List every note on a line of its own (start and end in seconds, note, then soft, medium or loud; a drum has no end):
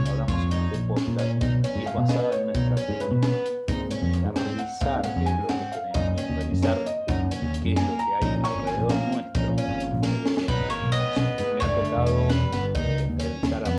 0.00 0.22 C#2 medium
0.00 1.37 A#3 medium
0.00 1.37 F4 medium
0.00 0.27 C#5 medium
0.00 1.38 C#5 medium
0.06 0.17 C#4 medium
0.06 closed hi-hat medium
0.28 0.65 F2 medium
0.28 0.40 F4 medium
0.28 1.15 C#5 medium
0.28 kick medium
0.28 closed hi-hat medium
0.51 0.75 D#4 medium
0.51 closed hi-hat medium
0.73 0.92 A#1 medium
0.73 closed hi-hat medium
0.96 snare loud
0.96 closed hi-hat medium
1.07 1.35 A#2 medium
1.19 1.30 C#4 medium
1.19 snare soft
1.19 closed hi-hat medium
1.41 1.60 B2 medium
1.41 1.71 F#3 soft
1.41 1.72 B3 soft
1.41 1.53 D#4 medium
1.41 1.72 D#4 medium
1.41 kick medium
1.41 closed hi-hat medium
1.64 1.88 C#4 medium
1.64 closed hi-hat medium
1.75 1.94 G#2 medium
1.86 2.10 F5 medium
1.86 closed hi-hat medium
1.97 2.16 B2 medium
2.08 2.33 B3 medium
2.08 2.32 D#5 medium
2.08 snare medium
2.08 closed hi-hat medium
2.32 3.02 C#5 loud
2.32 closed hi-hat medium
2.54 2.73 B2 medium
2.54 2.85 F#3 medium
2.54 2.85 B3 soft
2.54 2.66 D#4 medium
2.54 2.85 D#4 medium
2.54 kick loud
2.54 closed hi-hat medium
2.77 3.01 C#4 medium
2.77 closed hi-hat medium
2.89 3.07 G#2 medium
3.00 3.43 B4 medium
3.00 closed hi-hat medium
3.11 3.30 B2 medium
3.23 3.46 B3 medium
3.23 snare loud
3.23 closed hi-hat medium
3.46 closed hi-hat medium
3.67 3.87 G#2 medium
3.67 3.98 G#3 soft
3.67 3.98 A#3 soft
3.67 3.99 C4 medium
3.67 3.80 D#4 medium
3.67 kick medium
3.67 closed hi-hat medium
3.91 4.15 C#4 medium
3.91 closed hi-hat medium
4.02 4.20 F2 medium
4.13 closed hi-hat medium
4.25 4.43 G#2 medium
4.36 4.60 C4 medium
4.36 snare loud
4.36 closed hi-hat medium
4.58 4.82 F#5 medium
4.58 closed hi-hat soft
4.81 5.00 G#2 medium
4.81 5.11 G#3 soft
4.81 5.11 A#3 soft
4.81 5.12 C4 medium
4.81 4.93 D#4 medium
4.81 5.05 F5 medium
4.81 kick medium
4.81 closed hi-hat medium
5.04 5.27 C#4 medium
5.04 5.27 F#5 medium
5.04 closed hi-hat medium
5.16 5.34 F2 medium
5.26 5.50 G#5 loud
5.26 closed hi-hat medium
5.38 5.57 G#2 medium
5.49 5.73 C4 medium
5.49 5.73 F#5 loud
5.49 snare loud
5.49 closed hi-hat medium
5.72 5.95 F5 medium
5.72 closed hi-hat medium
5.94 6.14 F#2 medium
5.94 6.59 F#3 soft
5.94 6.59 A#3 soft
5.94 6.60 C#4 medium
5.94 6.06 D#4 medium
5.94 6.65 D#5 medium
5.94 kick loud
5.94 closed hi-hat medium
6.18 6.41 C#4 medium
6.18 closed hi-hat medium
6.29 6.48 D#2 medium
6.41 closed hi-hat medium
6.52 6.70 F#2 medium
6.62 6.86 A#3 medium
6.62 6.86 C#5 medium
6.62 snare loud
6.62 closed hi-hat medium
6.86 7.07 D#5 medium
6.86 closed hi-hat medium
7.07 7.27 F#2 medium
7.07 7.38 F#3 medium
7.07 7.38 A#3 soft
7.07 7.39 C#4 medium
7.07 7.20 D#4 medium
7.07 7.51 F#5 medium
7.07 kick loud
7.07 closed hi-hat medium
7.31 7.55 C#4 medium
7.31 closed hi-hat medium
7.42 7.61 D#2 medium
7.54 closed hi-hat medium
7.65 7.83 F#2 loud
7.76 8.00 A#3 medium
7.76 7.98 G#5 medium
7.76 snare loud
7.76 closed hi-hat medium
7.99 8.46 A#5 loud
7.99 closed hi-hat medium
8.21 8.40 A#1 medium
8.21 8.86 F3 soft
8.21 8.86 A#3 medium
8.21 8.86 C#4 medium
8.21 8.34 D#4 medium
8.21 kick loud
8.21 closed hi-hat medium
8.44 8.68 C#4 medium
8.44 8.49 C#6 loud
8.44 snare soft
8.44 closed hi-hat medium
8.55 8.74 G#1 medium
8.67 8.90 G#5 medium
8.67 snare soft
8.67 closed hi-hat medium
8.78 8.97 A#1 loud
8.89 9.10 F3 soft
8.89 9.13 A#3 medium
8.89 9.10 A#3 soft
8.89 9.11 C#4 medium
8.89 9.99 F5 medium
8.89 snare loud
8.89 closed hi-hat medium
9.12 closed hi-hat medium
9.35 9.54 A#1 loud
9.35 10.44 F3 medium
9.35 10.45 A#3 soft
9.35 10.45 C#4 medium
9.35 9.47 D#4 medium
9.35 kick loud
9.35 closed hi-hat medium
9.58 9.81 C#4 medium
9.58 closed hi-hat medium
9.68 9.87 G#1 loud
9.80 closed hi-hat medium
9.91 10.10 A#1 loud
10.03 10.27 A#3 medium
10.03 snare medium
10.26 snare medium
10.37 snare medium
10.47 10.58 B1 medium
10.47 10.69 F#3 medium
10.47 10.72 D#4 medium
10.47 10.69 B4 medium
10.47 kick loud
10.47 crash medium
10.59 10.78 G#1 medium
10.70 10.91 A#3 medium
10.70 10.92 C#5 medium
10.70 closed hi-hat medium
10.82 11.01 B1 medium
10.92 11.57 B3 medium
10.92 11.17 C#4 medium
10.92 11.60 D#5 loud
10.92 closed hi-hat medium
11.16 11.26 B1 medium
11.16 snare loud
11.16 closed hi-hat medium
11.38 11.63 G#2 medium
11.38 11.50 B3 medium
11.38 closed hi-hat medium
11.60 11.71 G1 medium
11.60 12.25 A3 medium
11.60 11.85 D4 medium
11.60 12.29 C#5 medium
11.60 kick loud
11.60 closed hi-hat medium
11.73 11.82 G1 medium
11.85 closed hi-hat medium
11.95 12.42 E1 medium
12.06 12.30 C#4 medium
12.06 closed hi-hat medium
12.29 12.61 G3 medium
12.29 12.61 B4 medium
12.29 snare loud
12.29 closed hi-hat medium
12.52 12.77 G1 medium
12.52 12.64 B3 medium
12.52 snare soft
12.52 closed hi-hat medium
12.75 12.84 D#2 medium
12.75 12.98 D#4 medium
12.75 kick loud
12.75 closed hi-hat medium
12.85 13.05 C#2 medium
12.98 closed hi-hat medium
13.09 13.27 D#2 medium
13.20 13.43 C#4 medium
13.20 closed hi-hat medium
13.43 13.52 D#2 loud
13.43 snare loud
13.43 closed hi-hat medium
13.65 13.78 F2 medium
13.65 13.77 B3 medium
13.65 snare soft
13.65 closed hi-hat medium